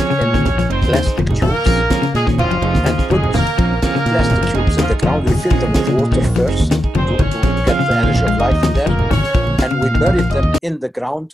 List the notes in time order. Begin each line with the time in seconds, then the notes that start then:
Already playing: F3 C4 C#4 G#4 C#5
0.00 C#4
0.10 C#3, snare
0.21 A#2, ride bell
0.33 D#3 C4 C#4 G#4, kick, snare, high conga
0.45 A#1, snare, ride bell, low conga
0.58 F3, snare, ride bell
0.69 F1 C4 D#4 C5, muted clean electric guitar stroke, ride bell
0.82 D#2, kick, snare, high conga
0.93 D#3, snare, ride bell, high conga
1.06 D#4 G#4, kick, snare
1.18 F1 F3, ride bell, high conga
1.29 D#4 G#4, low conga
1.42 F1 F3 A#3 A#4, open hi-hat, high conga, low conga
1.66 A#1 F3 C4 C#4 G#4, kick, ride bell
1.90 F3 C4 C#4 G#4, kick, snare, ride bell, high conga
2.02 C#3, snare, ride bell
2.14 A#2 G#3 G#4, snare, ride bell
2.26 D#3 C4 C#4 G#4, kick, snare
2.38 F#1 F3 F4, ride bell, low conga
2.51 F3, ride bell
2.62 F1 F3 C4 D#4 G#4, ride bell
2.74 D#2, kick, snare, high conga
2.86 D#3, snare, ride bell, high conga
2.98 C4 D#4 G#4, kick, snare
3.10 F1 F3 G#3 G#4, ride bell, high conga
3.23 C4 D#4 G#4, low conga
3.34 F1 D#3 A#3 A#4, open hi-hat, high conga, low conga
3.46 ride bell
3.58 A#1 F3 C4 C#4, muted clean electric guitar stroke, kick, ride bell
3.82 F3 A#3 C4 C#4 G#4 A#4, kick, snare, ride bell, high conga
3.95 C#3, snare
4.06 A#2, snare, ride bell
4.19 D#3 C4 C#4 G#4, kick
4.30 F#1, snare, ride bell, low conga
4.43 F3, snare, ride bell
4.54 F1 G#3 C4 D#4 G#4, ride bell
4.67 D#2, kick
4.78 D#3 F3, snare, ride bell, high conga
4.82 F4
4.92 D#4 G#4, kick
5.02 F1 F3 F4, ride bell, high conga
5.15 D#4 G#4
5.26 F1 D#3 G#3 G#4, snare, open hi-hat, high conga, low conga
5.39 snare
5.50 A#1 F3 C4 C#4 G#4, kick, ride bell
5.64 high conga
5.74 F3 C4 C#4 G#4, kick, snare, ride bell, high conga
5.87 C#3, snare, ride bell
5.98 A#2, ride bell
6.12 D#3 C4 C#4 G#4, kick
6.22 A#1, open hi-hat, low conga
6.36 F3, snare, ride bell
6.46 F1 C4 D#4 G#4, ride bell
6.60 D#2, kick, high conga
6.71 D#3, snare, ride bell, high conga
6.84 D#4 G#4, kick
6.95 F1 F3 C4 C5, ride bell, high conga
7.08 D#4 G#4
7.19 G#1 D#3 C#4 C#5, kick, ride bell, high conga, low conga
7.31 snare, ride bell
7.43 A#1 F3 C4 C#4 G#4, kick, snare, ride bell
7.56 snare
7.67 F3 C4 C#4 F4 G#4 F5, kick, snare, ride bell, high conga
7.79 C#3, snare
7.90 A#2, snare, ride bell
8.03 D#3 C4 C#4 G#4, kick, high conga
8.14 A#1, ride bell, low conga
8.27 G#3, ride bell
8.38 F1 C4 D#4 G#4 D#5, ride bell
8.51 D#2, kick
8.63 F3, snare, ride bell, high conga
8.74 D#4 G#4, kick, snare
8.86 F1 F3 A#3 A#4, ride bell, high conga
8.99 D#4 G#4, low conga
9.10 G#1 D#3 C#4 C#5, snare, open hi-hat, high conga, low conga
9.24 snare
9.34 A#1 F3, kick, ride bell
9.47 high conga
9.58 F5, kick, snare, ride bell, high conga
9.70 C#3, ride bell
9.82 A#2, ride bell
9.95 D#3, kick, high conga
10.06 A#1, ride bell, low conga
10.19 F3, snare, ride bell
10.30 F1 D#5, ride bell
10.43 D#2, kick
10.54 D#3, snare, ride bell, high conga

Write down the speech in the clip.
in plastic tubes, and put the plastic tubes in the ground. We filled them with water first to, to get the energy of life in there. And we buried them in the ground.